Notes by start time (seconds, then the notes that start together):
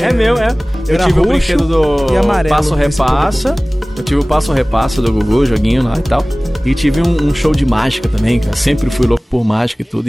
0.00 F#4, shaker
0.10 A1 F#4, kick, closed hi-hat, high conga, low conga, shaker
0.24 closed hi-hat, high bongo, muted conga
0.35 A4, low bongo, high conga, shaker
0.49 closed hi-hat, muted conga, low conga, shaker
0.60 F#1 C#5, kick, cross-stick, closed hi-hat, shaker
0.73 E4, low bongo, muted conga, high conga
0.85 shaker
0.98 F#4, closed hi-hat, high conga, shaker
1.09 F#4, kick, closed hi-hat, muted conga, shaker
1.24 cross-stick, closed hi-hat, low bongo
1.34 C#5, high bongo, muted conga, shaker
1.48 B4, closed hi-hat, shaker
1.59 E5, kick, closed hi-hat, low bongo, muted conga, shaker
1.73 F#4, closed hi-hat, low conga
1.83 E1, cross-stick, muted conga, high conga, shaker
1.98 F#1 C#5, closed hi-hat, high bongo, shaker
2.08 F#1 A3 C#4 E4 F#4 C#5, kick, closed hi-hat, high conga, low conga, shaker
2.22 closed hi-hat, high bongo, low bongo, muted conga
2.33 A4, high conga, shaker
2.47 muted conga, low conga, shaker
2.58 C#5, kick, cross-stick, closed hi-hat, low bongo, shaker
2.72 E4, muted conga, high conga
2.83 shaker
2.97 F#4, closed hi-hat, high conga, shaker
3.07 F#4, kick, closed hi-hat, low bongo, muted conga, shaker
3.22 cross-stick, closed hi-hat, high bongo
3.32 F#1 F#4, muted conga, high conga, shaker
3.46 closed hi-hat, low bongo, low conga, shaker
3.57 C#5, kick, closed hi-hat, muted conga, high conga, shaker
3.72 F#4, closed hi-hat
3.82 cross-stick, muted conga, shaker
3.97 F#4, closed hi-hat, low bongo, shaker
4.07 F#1 F#4, kick, closed hi-hat, high conga, low conga, shaker
4.21 closed hi-hat, high bongo, muted conga
4.32 A4, low bongo, high conga, shaker
4.46 closed hi-hat, muted conga, low conga, shaker
4.57 E1 C#5, kick, cross-stick, closed hi-hat, shaker
4.71 E4, muted conga, high conga
4.81 low bongo, shaker
4.96 F#4, closed hi-hat, high conga, shaker
5.06 F#4, kick, closed hi-hat, muted conga, shaker
5.20 cross-stick, closed hi-hat, low bongo
5.31 F#4, high bongo, muted conga, shaker
5.45 closed hi-hat, shaker
5.56 C#5, kick, closed hi-hat, muted conga, shaker
5.69 F#4, closed hi-hat, low bongo, low conga
5.80 cross-stick, muted conga, high conga, shaker
5.95 F#4, closed hi-hat, high bongo, shaker
6.05 E1 G#3 F#4 B4, kick, closed hi-hat, low bongo, high conga, low conga, shaker
6.19 closed hi-hat, high bongo, muted conga
6.31 G#4, high conga, shaker
6.44 muted conga, low conga, shaker
6.55 C#5, kick, cross-stick, closed hi-hat, low bongo, shaker
6.69 E4, muted conga, high conga
6.80 shaker
6.94 F#4, closed hi-hat, low bongo, high conga, shaker
7.05 F#4, kick, closed hi-hat, shaker
7.19 cross-stick, closed hi-hat, high bongo
7.29 E1 F#4, muted conga, high conga, shaker
7.43 closed hi-hat, low bongo, low conga, shaker
7.54 C#5, kick, closed hi-hat, muted conga, high conga, shaker
7.68 F#4, closed hi-hat
7.79 cross-stick, low bongo, muted conga, shaker
7.93 F#4, closed hi-hat, shaker
8.03 A1 A3 F#4 E5, kick, closed hi-hat, high conga, low conga, shaker
8.18 closed hi-hat, high bongo, muted conga
8.28 A4, low bongo, high conga, shaker
8.42 closed hi-hat, muted conga, low conga, shaker
8.53 F#1 C#5, kick, cross-stick, closed hi-hat, shaker
8.67 E4, closed hi-hat, low bongo, muted conga, high conga
8.78 shaker
8.92 F#4, closed hi-hat, high conga, shaker
9.03 F#4, kick, closed hi-hat, muted conga, shaker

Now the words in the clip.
é meu, é. Eu Era tive o brinquedo do e amarelo, Passo Repassa. Eu tive o Passo Repassa do Gugu, joguinho lá e tal. E tive um, um show de mágica também, cara. Sempre fui louco por mágica e tudo.